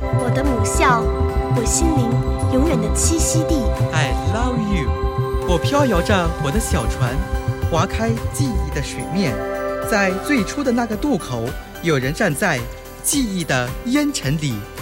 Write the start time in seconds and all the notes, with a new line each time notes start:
Already playing: C4 G4 D5 E5 B5
0.12 B2
0.28 C3
0.43 C2 C5
0.58 G2
0.74 C2
0.89 E3
1.04 C2
1.20 E2
1.35 C2
1.50 C3
1.66 C2
1.81 C2
1.96 B2
2.12 C3
2.27 C2
2.42 G2
2.57 C2
2.73 E3
2.88 C2
3.03 E2
3.19 C2
3.34 C3
3.49 C2
3.65 C2
3.80 B2
3.95 C3
4.10 C2
4.14 G5
4.26 G2
4.41 C2
4.56 E3
4.72 C2
4.87 E2
5.02 C2
5.18 C3
5.33 C2
5.48 C2
5.63 B2
5.79 C3
5.94 C2
6.09 G2
6.25 C2
6.40 E3
6.55 C2
6.71 E2
6.86 C2
7.01 C3
7.17 C2
7.32 C2
7.47 B2
7.62 G2
7.78 B2
7.93 E2
8.08 C3
8.24 G2
8.39 C3
8.54 C2 C4
8.63 G4
8.72 D5
8.82 E5